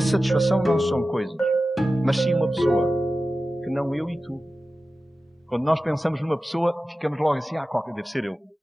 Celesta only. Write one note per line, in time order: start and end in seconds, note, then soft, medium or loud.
0.00 0.20 D#4 medium
0.30 0.55 C5 medium
0.66 1.19 G#4 medium
1.39 1.67 C5 medium
1.78 2.06 D#4 medium
2.18 2.46 C5 medium
2.58 6.14 F4 soft
2.62 6.18 G#4 soft
2.66 6.23 C5 soft
2.70 6.27 F5 soft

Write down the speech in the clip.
satisfação não são coisas, mas sim uma pessoa, que não eu e tu, quando nós pensamos numa pessoa, ficamos logo assim, ah, qualquer deve ser eu.